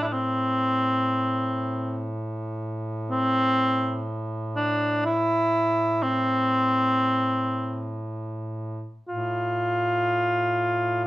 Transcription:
Already playing: A2
0.02 D4 E4
0.13 C4
3.11 C4
4.56 D4
5.06 E4
6.03 C4
9.08 A2 F4

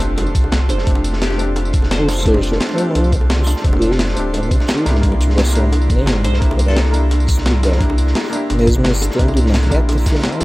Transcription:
Already playing: F1 A3 F4 G4 D5 A5 C6, sub drop
0.00 C4 D4 G4, closed hi-hat, tambourine
0.18 closed hi-hat, high bongo
0.27 tambourine
0.35 C2, kick, closed hi-hat, tambourine
0.44 high bongo
0.52 snare, closed hi-hat
0.69 F1 C5, closed hi-hat, tambourine, high bongo
0.78 snare
0.84 F1 A3 C4, kick, closed hi-hat
0.88 D4 G4
0.95 high bongo
1.04 closed hi-hat, tambourine
1.13 snare
1.22 G4, snare, closed hi-hat
1.30 G4, snare, high bongo
1.36 A3 C4 D4, closed hi-hat, tambourine
1.42 G4
1.56 closed hi-hat, high bongo
1.65 tambourine
1.73 F1, kick, closed hi-hat, tambourine
1.82 snare, high bongo
1.91 C5, snare, closed hi-hat
2.08 snare, closed hi-hat, tambourine, high bongo
2.17 snare
2.23 A3 C4, kick, closed hi-hat
2.27 D4 G4
2.34 high bongo
2.43 closed hi-hat, tambourine
2.52 snare
2.60 snare, closed hi-hat
2.69 snare, high bongo
2.75 A3 C4, closed hi-hat, tambourine
2.79 D4 G4
2.95 C2, closed hi-hat, high bongo
3.04 tambourine
3.12 kick, closed hi-hat, tambourine
3.21 high bongo
3.30 snare, closed hi-hat
3.47 closed hi-hat, tambourine, high bongo
3.56 snare
3.62 F1 A3 C4 D4, kick, closed hi-hat
3.68 G4
3.73 high bongo
3.81 closed hi-hat, tambourine
3.91 snare
3.99 snare, closed hi-hat
4.08 snare, high bongo
4.13 D1 A3 C4, closed hi-hat, tambourine
4.17 D4 G4
4.34 closed hi-hat, high bongo
4.43 tambourine
4.51 kick, closed hi-hat, tambourine
4.60 snare, high bongo
4.68 snare, closed hi-hat
4.78 tambourine
4.84 C2 A#3 D4 E4 G4 A#5, snare, closed hi-hat, tambourine, high bongo
4.95 snare
5.00 C2 A#3 D4, kick, closed hi-hat
5.04 E4 G4
5.12 high bongo
5.21 closed hi-hat, tambourine
5.30 snare
5.38 snare, closed hi-hat
5.47 snare, high bongo
5.52 A#3 D4, closed hi-hat, tambourine
5.56 E4 G4
5.72 closed hi-hat, high bongo
5.81 tambourine
5.90 G1, kick, closed hi-hat, tambourine
5.99 high bongo
6.06 snare, closed hi-hat
6.24 C2 C5, closed hi-hat, tambourine, high bongo
6.33 snare
6.39 C2 A#3 D4, kick, closed hi-hat
6.43 E4 G4
6.51 high bongo
6.59 closed hi-hat, tambourine
6.68 A4, snare
6.76 snare, closed hi-hat
6.85 snare, high bongo
6.91 A#3 D4 E4, closed hi-hat, tambourine
6.97 G4
7.11 closed hi-hat, high bongo
7.20 tambourine
7.28 C2, kick, closed hi-hat, tambourine
7.37 snare, high bongo
7.46 snare, closed hi-hat
7.63 snare, closed hi-hat, tambourine, high bongo
7.72 snare
7.78 A#3 D4, kick, closed hi-hat
7.82 E4 G4
7.90 high bongo
7.98 closed hi-hat, tambourine
8.07 snare
8.15 snare, closed hi-hat
8.24 snare, high bongo
8.30 A#3 D4, closed hi-hat, tambourine
8.34 E4 G4
8.50 G1, closed hi-hat, high bongo
8.59 tambourine
8.67 kick, closed hi-hat, tambourine
8.76 high bongo
8.84 snare, closed hi-hat
9.02 closed hi-hat, tambourine, high bongo
9.11 snare
9.16 C2 A#3 D4, kick, closed hi-hat
9.20 E4 G4
9.28 tambourine, high bongo
9.37 closed hi-hat, tambourine
9.46 snare
9.54 snare, closed hi-hat
9.63 snare, tambourine, high bongo
9.68 A#1 A#3 D4, kick, closed hi-hat, tambourine
9.72 E4 G4
9.89 closed hi-hat, high bongo
9.98 tambourine
10.06 kick, snare, closed hi-hat, tambourine
10.09 snare, closed hi-hat
10.15 snare, closed hi-hat, high bongo
10.19 snare, closed hi-hat
10.24 snare, closed hi-hat
10.32 tambourine

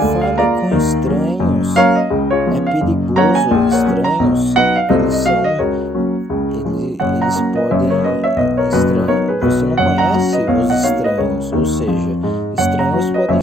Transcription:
Already playing: D5 F5 G#5
0.02 D2 D3
0.21 F5
0.37 G#3 A#3 F4 D5 F5 A#5
0.71 D#2 D#3
1.06 F#3 A#3 C#4
1.40 F#1 F#2
1.76 F#3 A#3 C#4 A#4 C#5 F5
1.95 D#5
2.10 C#2 C#3
2.30 F4 G#4 C#5
2.46 F3 B3 C#4
2.67 F5
2.81 F#1 F#2
3.16 F#3 A#3 C#4 C#5 F#5 A#5
3.35 G#5
3.51 A#1 A#2
3.72 A#4 C#5 F#5
3.85 F#3 C#4
4.04 A#5
4.19 B1 B2
4.56 F#3 B3 D#4 B4 D#5 F#5
4.76 F5
4.89 C2 C3 A4 C5 D#5
5.12 D#5
5.26 F#3 A3 F#4 F5
5.44 D#5
5.59 C#2 C#3 F#4 A#4 C#5
5.94 F#3 A#3 C#4
6.30 C#2 C#3
6.65 F3 G#3 C#4
7.00 F#1 F#2 C#5 F#5
7.21 F#5 A#5
7.35 F#3 A#3 C#4
7.55 B4 D#5
7.71 F#1 F#2 C#5 E5
7.90 A#4 C#5
8.04 F#3 A#3 C#4 B4 D#5
8.24 C#5 E5
8.36 B1 B2 B4 D#5
8.57 A#4 C#5
8.72 F#1 F#2 F#4 B4
9.08 F#3 B3 D#4 A#4 C#5
9.28 G#4 B4
9.41 B1 B2 F#4 B4
9.77 F#1 F#2 C#5 F#5
9.98 F#5 A#5
10.14 F#3 C#4 F#4
10.33 B4 D#5
10.47 B1 B2 C#5 F5
10.70 D#5 F#5
10.83 A#3 D#4 F#4 C#5 F5
11.04 B4 D#5
11.18 C#2 C#3 A#4 C#5
11.52 D#2 D#3
11.87 F2 F3
12.23 G#2 G#3
12.58 F#1 F#2 C#5 F#5
12.79 F#5 A#5
12.93 F#3 C#4 F#4
13.14 B4 D#5
13.28 F#1 F#2 C#5 E5

